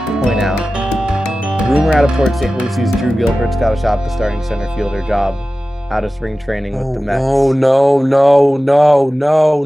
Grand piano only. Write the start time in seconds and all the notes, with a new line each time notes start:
0.07 A2 A3 A4
0.24 C3 C4 D4
0.41 D3 D4 F4
0.74 A#2 A#3
1.08 D3 D4
1.25 A#2 A#3
1.42 D3 D4
1.75 C3 C4
1.92 C3 C4
2.26 F3 F4
2.60 G3 G4
2.76 C3 C4
3.11 E3 E4
3.26 F3 C4 F4 G4 A4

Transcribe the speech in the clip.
point out. Rumor out of Port St. Lucie's Drew Gilbert's got a shot at the starting center fielder job out of spring training with the Mets. No, no, no, no, no,